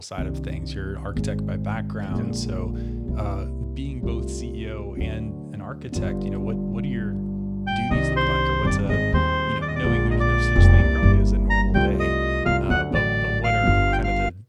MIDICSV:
0, 0, Header, 1, 4, 480
1, 0, Start_track
1, 0, Key_signature, -3, "minor"
1, 0, Tempo, 481155
1, 187, Time_signature, 4, 2, 24, 8
1, 6422, Tempo, 489396
1, 8822, Tempo, 478469
1, 14254, End_track
2, 0, Start_track
2, 0, Title_t, "Bandoneon"
2, 0, Program_c, 0, 23
2, 7629, Note_on_c, 0, 79, 81
2, 7852, Note_off_c, 0, 79, 0
2, 7862, Note_on_c, 0, 75, 79
2, 8087, Note_off_c, 0, 75, 0
2, 8114, Note_on_c, 0, 72, 73
2, 8601, Note_off_c, 0, 72, 0
2, 8607, Note_on_c, 0, 74, 67
2, 8708, Note_off_c, 0, 74, 0
2, 8833, Note_on_c, 0, 75, 75
2, 9052, Note_off_c, 0, 75, 0
2, 9079, Note_on_c, 0, 72, 71
2, 9518, Note_off_c, 0, 72, 0
2, 9557, Note_on_c, 0, 74, 72
2, 9615, Note_off_c, 0, 74, 0
2, 9619, Note_on_c, 0, 75, 60
2, 9685, Note_off_c, 0, 75, 0
2, 9695, Note_on_c, 0, 74, 67
2, 10005, Note_off_c, 0, 74, 0
2, 10047, Note_on_c, 0, 75, 63
2, 10095, Note_off_c, 0, 75, 0
2, 10143, Note_on_c, 0, 74, 81
2, 11059, Note_off_c, 0, 74, 0
2, 11446, Note_on_c, 0, 82, 84
2, 11556, Note_off_c, 0, 82, 0
2, 11693, Note_on_c, 0, 79, 74
2, 11801, Note_off_c, 0, 79, 0
2, 11943, Note_on_c, 0, 75, 77
2, 12385, Note_off_c, 0, 75, 0
2, 12404, Note_on_c, 0, 77, 76
2, 12514, Note_off_c, 0, 77, 0
2, 12654, Note_on_c, 0, 78, 76
2, 12761, Note_off_c, 0, 78, 0
2, 12895, Note_on_c, 0, 74, 77
2, 13340, Note_off_c, 0, 74, 0
2, 13391, Note_on_c, 0, 77, 77
2, 13880, Note_on_c, 0, 79, 65
2, 13881, Note_off_c, 0, 77, 0
2, 13930, Note_off_c, 0, 79, 0
2, 13992, Note_on_c, 0, 77, 68
2, 14254, Note_off_c, 0, 77, 0
2, 14254, End_track
3, 0, Start_track
3, 0, Title_t, "Grand piano"
3, 0, Program_c, 1, 0
3, 161, Note_on_c, 1, 51, 40
3, 174, Note_on_c, 1, 60, 40
3, 183, Note_on_c, 1, 48, 50
3, 185, Note_on_c, 1, 36, 49
3, 185, Note_on_c, 1, 62, 38
3, 205, Note_on_c, 1, 67, 47
3, 1101, Note_off_c, 1, 51, 0
3, 1108, Note_off_c, 1, 60, 0
3, 1112, Note_off_c, 1, 48, 0
3, 1114, Note_off_c, 1, 36, 0
3, 1114, Note_off_c, 1, 62, 0
3, 1123, Note_off_c, 1, 67, 0
3, 1136, Note_on_c, 1, 51, 34
3, 1150, Note_on_c, 1, 56, 33
3, 1156, Note_on_c, 1, 32, 44
3, 1160, Note_on_c, 1, 44, 47
3, 1163, Note_on_c, 1, 60, 36
3, 1177, Note_on_c, 1, 68, 38
3, 2060, Note_off_c, 1, 51, 0
3, 2067, Note_off_c, 1, 56, 0
3, 2070, Note_off_c, 1, 32, 0
3, 2072, Note_off_c, 1, 44, 0
3, 2074, Note_off_c, 1, 60, 0
3, 2081, Note_off_c, 1, 68, 0
3, 2101, Note_on_c, 1, 50, 47
3, 2117, Note_on_c, 1, 56, 41
3, 2122, Note_on_c, 1, 34, 50
3, 2123, Note_on_c, 1, 46, 54
3, 2126, Note_on_c, 1, 58, 39
3, 2143, Note_on_c, 1, 65, 50
3, 3015, Note_off_c, 1, 50, 0
3, 3023, Note_off_c, 1, 56, 0
3, 3025, Note_off_c, 1, 34, 0
3, 3026, Note_off_c, 1, 46, 0
3, 3027, Note_off_c, 1, 58, 0
3, 3036, Note_off_c, 1, 65, 0
3, 3048, Note_on_c, 1, 48, 39
3, 3063, Note_off_c, 1, 48, 0
3, 3068, Note_on_c, 1, 55, 36
3, 3073, Note_on_c, 1, 36, 45
3, 3073, Note_on_c, 1, 48, 46
3, 3077, Note_on_c, 1, 58, 35
3, 3093, Note_on_c, 1, 64, 46
3, 3974, Note_off_c, 1, 55, 0
3, 3976, Note_off_c, 1, 36, 0
3, 3977, Note_off_c, 1, 48, 0
3, 3979, Note_off_c, 1, 58, 0
3, 3987, Note_off_c, 1, 64, 0
3, 4001, Note_on_c, 1, 48, 50
3, 4013, Note_on_c, 1, 55, 46
3, 4016, Note_off_c, 1, 48, 0
3, 4023, Note_on_c, 1, 36, 53
3, 4023, Note_on_c, 1, 48, 56
3, 4028, Note_on_c, 1, 57, 44
3, 4041, Note_on_c, 1, 65, 52
3, 4929, Note_off_c, 1, 55, 0
3, 4934, Note_off_c, 1, 36, 0
3, 4934, Note_off_c, 1, 48, 0
3, 4937, Note_off_c, 1, 57, 0
3, 4943, Note_off_c, 1, 65, 0
3, 4957, Note_on_c, 1, 50, 44
3, 4972, Note_off_c, 1, 50, 0
3, 4973, Note_on_c, 1, 54, 35
3, 4977, Note_on_c, 1, 38, 42
3, 4980, Note_on_c, 1, 50, 49
3, 4983, Note_on_c, 1, 57, 38
3, 4996, Note_on_c, 1, 66, 50
3, 5887, Note_off_c, 1, 54, 0
3, 5890, Note_off_c, 1, 38, 0
3, 5891, Note_off_c, 1, 50, 0
3, 5893, Note_off_c, 1, 57, 0
3, 5899, Note_off_c, 1, 66, 0
3, 5910, Note_on_c, 1, 50, 51
3, 5927, Note_on_c, 1, 55, 45
3, 5935, Note_on_c, 1, 43, 65
3, 5936, Note_on_c, 1, 31, 62
3, 5940, Note_on_c, 1, 59, 47
3, 5953, Note_on_c, 1, 65, 56
3, 7759, Note_off_c, 1, 50, 0
3, 7768, Note_off_c, 1, 55, 0
3, 7771, Note_off_c, 1, 43, 0
3, 7772, Note_off_c, 1, 31, 0
3, 7774, Note_off_c, 1, 59, 0
3, 7780, Note_off_c, 1, 65, 0
3, 7848, Note_on_c, 1, 51, 68
3, 7860, Note_on_c, 1, 60, 59
3, 7867, Note_on_c, 1, 48, 70
3, 7871, Note_on_c, 1, 36, 77
3, 7873, Note_on_c, 1, 62, 55
3, 7889, Note_on_c, 1, 67, 73
3, 8537, Note_off_c, 1, 51, 0
3, 8544, Note_off_c, 1, 60, 0
3, 8547, Note_off_c, 1, 48, 0
3, 8549, Note_off_c, 1, 36, 0
3, 8550, Note_off_c, 1, 62, 0
3, 8558, Note_off_c, 1, 67, 0
3, 8589, Note_on_c, 1, 51, 58
3, 8591, Note_on_c, 1, 31, 72
3, 8591, Note_on_c, 1, 43, 74
3, 8592, Note_on_c, 1, 60, 58
3, 8592, Note_on_c, 1, 67, 73
3, 8593, Note_on_c, 1, 62, 54
3, 8786, Note_off_c, 1, 51, 0
3, 8787, Note_off_c, 1, 31, 0
3, 8787, Note_off_c, 1, 43, 0
3, 8787, Note_off_c, 1, 67, 0
3, 8788, Note_off_c, 1, 60, 0
3, 8788, Note_off_c, 1, 62, 0
3, 8830, Note_on_c, 1, 32, 62
3, 8831, Note_on_c, 1, 44, 65
3, 8831, Note_on_c, 1, 51, 53
3, 8833, Note_on_c, 1, 60, 49
3, 8835, Note_on_c, 1, 56, 53
3, 8835, Note_on_c, 1, 68, 55
3, 9029, Note_off_c, 1, 32, 0
3, 9029, Note_off_c, 1, 44, 0
3, 9029, Note_off_c, 1, 51, 0
3, 9030, Note_off_c, 1, 60, 0
3, 9031, Note_off_c, 1, 56, 0
3, 9031, Note_off_c, 1, 68, 0
3, 9052, Note_on_c, 1, 51, 49
3, 9070, Note_on_c, 1, 56, 48
3, 9076, Note_on_c, 1, 39, 69
3, 9077, Note_on_c, 1, 27, 62
3, 9081, Note_on_c, 1, 60, 49
3, 9097, Note_on_c, 1, 68, 63
3, 9741, Note_off_c, 1, 51, 0
3, 9750, Note_off_c, 1, 56, 0
3, 9753, Note_off_c, 1, 39, 0
3, 9754, Note_off_c, 1, 27, 0
3, 9756, Note_off_c, 1, 60, 0
3, 9764, Note_off_c, 1, 68, 0
3, 9767, Note_on_c, 1, 50, 64
3, 9774, Note_on_c, 1, 56, 60
3, 9781, Note_on_c, 1, 34, 74
3, 9784, Note_on_c, 1, 46, 78
3, 9792, Note_on_c, 1, 58, 61
3, 9805, Note_on_c, 1, 65, 69
3, 10456, Note_off_c, 1, 50, 0
3, 10460, Note_off_c, 1, 56, 0
3, 10463, Note_off_c, 1, 34, 0
3, 10465, Note_off_c, 1, 46, 0
3, 10469, Note_off_c, 1, 58, 0
3, 10475, Note_off_c, 1, 65, 0
3, 10499, Note_on_c, 1, 50, 68
3, 10502, Note_on_c, 1, 29, 85
3, 10503, Note_on_c, 1, 56, 62
3, 10503, Note_on_c, 1, 65, 74
3, 10505, Note_on_c, 1, 41, 80
3, 10506, Note_on_c, 1, 58, 59
3, 10700, Note_off_c, 1, 50, 0
3, 10702, Note_off_c, 1, 29, 0
3, 10702, Note_off_c, 1, 65, 0
3, 10703, Note_off_c, 1, 41, 0
3, 10703, Note_off_c, 1, 56, 0
3, 10704, Note_off_c, 1, 58, 0
3, 10731, Note_on_c, 1, 48, 65
3, 10736, Note_on_c, 1, 36, 67
3, 10738, Note_on_c, 1, 58, 57
3, 10739, Note_on_c, 1, 55, 51
3, 10741, Note_on_c, 1, 64, 56
3, 10937, Note_off_c, 1, 48, 0
3, 10939, Note_off_c, 1, 36, 0
3, 10940, Note_off_c, 1, 55, 0
3, 10940, Note_off_c, 1, 58, 0
3, 10941, Note_off_c, 1, 64, 0
3, 10952, Note_on_c, 1, 48, 58
3, 10967, Note_on_c, 1, 55, 54
3, 10969, Note_on_c, 1, 31, 65
3, 10973, Note_on_c, 1, 43, 61
3, 10979, Note_on_c, 1, 58, 49
3, 10997, Note_on_c, 1, 64, 63
3, 11647, Note_off_c, 1, 48, 0
3, 11654, Note_off_c, 1, 55, 0
3, 11655, Note_off_c, 1, 31, 0
3, 11657, Note_off_c, 1, 43, 0
3, 11660, Note_off_c, 1, 58, 0
3, 11669, Note_off_c, 1, 64, 0
3, 11673, Note_on_c, 1, 48, 76
3, 11687, Note_on_c, 1, 55, 67
3, 11688, Note_off_c, 1, 48, 0
3, 11695, Note_on_c, 1, 48, 82
3, 11696, Note_on_c, 1, 36, 82
3, 11700, Note_on_c, 1, 57, 67
3, 11714, Note_on_c, 1, 65, 82
3, 12373, Note_off_c, 1, 55, 0
3, 12378, Note_off_c, 1, 36, 0
3, 12378, Note_off_c, 1, 48, 0
3, 12380, Note_off_c, 1, 57, 0
3, 12387, Note_off_c, 1, 65, 0
3, 12405, Note_on_c, 1, 48, 77
3, 12406, Note_on_c, 1, 36, 81
3, 12406, Note_on_c, 1, 65, 76
3, 12409, Note_on_c, 1, 55, 60
3, 12410, Note_on_c, 1, 57, 61
3, 12611, Note_off_c, 1, 36, 0
3, 12611, Note_off_c, 1, 65, 0
3, 12612, Note_off_c, 1, 48, 0
3, 12612, Note_off_c, 1, 55, 0
3, 12612, Note_off_c, 1, 57, 0
3, 12639, Note_on_c, 1, 50, 70
3, 12641, Note_on_c, 1, 38, 71
3, 12644, Note_on_c, 1, 57, 50
3, 12645, Note_on_c, 1, 54, 52
3, 12649, Note_on_c, 1, 66, 61
3, 12848, Note_off_c, 1, 38, 0
3, 12848, Note_off_c, 1, 50, 0
3, 12849, Note_off_c, 1, 54, 0
3, 12849, Note_off_c, 1, 57, 0
3, 12852, Note_off_c, 1, 66, 0
3, 12863, Note_on_c, 1, 50, 54
3, 12873, Note_on_c, 1, 54, 50
3, 12886, Note_on_c, 1, 33, 71
3, 12886, Note_on_c, 1, 45, 67
3, 12891, Note_on_c, 1, 57, 50
3, 12903, Note_on_c, 1, 66, 60
3, 13563, Note_off_c, 1, 50, 0
3, 13569, Note_off_c, 1, 54, 0
3, 13575, Note_off_c, 1, 33, 0
3, 13575, Note_off_c, 1, 45, 0
3, 13577, Note_off_c, 1, 57, 0
3, 13583, Note_off_c, 1, 66, 0
3, 13587, Note_on_c, 1, 50, 65
3, 13598, Note_on_c, 1, 55, 54
3, 13605, Note_on_c, 1, 31, 74
3, 13606, Note_on_c, 1, 43, 76
3, 13610, Note_on_c, 1, 59, 62
3, 13625, Note_on_c, 1, 65, 69
3, 14254, Note_off_c, 1, 31, 0
3, 14254, Note_off_c, 1, 43, 0
3, 14254, Note_off_c, 1, 50, 0
3, 14254, Note_off_c, 1, 55, 0
3, 14254, Note_off_c, 1, 59, 0
3, 14254, Note_off_c, 1, 65, 0
3, 14254, End_track
4, 0, Start_track
4, 0, Title_t, "Upright bass"
4, 0, Program_c, 2, 32
4, 181, Note_on_c, 2, 36, 50
4, 1111, Note_off_c, 2, 36, 0
4, 1157, Note_on_c, 2, 32, 49
4, 2071, Note_off_c, 2, 32, 0
4, 2114, Note_on_c, 2, 34, 53
4, 3021, Note_off_c, 2, 34, 0
4, 3070, Note_on_c, 2, 36, 55
4, 3975, Note_off_c, 2, 36, 0
4, 4019, Note_on_c, 2, 36, 55
4, 4932, Note_off_c, 2, 36, 0
4, 4978, Note_on_c, 2, 38, 53
4, 5890, Note_off_c, 2, 38, 0
4, 5935, Note_on_c, 2, 31, 59
4, 7772, Note_off_c, 2, 31, 0
4, 7866, Note_on_c, 2, 36, 76
4, 8547, Note_off_c, 2, 36, 0
4, 8589, Note_on_c, 2, 31, 80
4, 8786, Note_off_c, 2, 31, 0
4, 8823, Note_on_c, 2, 32, 77
4, 9025, Note_off_c, 2, 32, 0
4, 9063, Note_on_c, 2, 39, 80
4, 9747, Note_off_c, 2, 39, 0
4, 9781, Note_on_c, 2, 34, 73
4, 10463, Note_off_c, 2, 34, 0
4, 10499, Note_on_c, 2, 29, 96
4, 10701, Note_off_c, 2, 29, 0
4, 10740, Note_on_c, 2, 36, 72
4, 10941, Note_off_c, 2, 36, 0
4, 10971, Note_on_c, 2, 31, 86
4, 11657, Note_off_c, 2, 31, 0
4, 11685, Note_on_c, 2, 36, 80
4, 12372, Note_off_c, 2, 36, 0
4, 12410, Note_on_c, 2, 36, 86
4, 12612, Note_off_c, 2, 36, 0
4, 12649, Note_on_c, 2, 38, 84
4, 12851, Note_off_c, 2, 38, 0
4, 12881, Note_on_c, 2, 33, 82
4, 13573, Note_off_c, 2, 33, 0
4, 13618, Note_on_c, 2, 31, 79
4, 14254, Note_off_c, 2, 31, 0
4, 14254, End_track
0, 0, End_of_file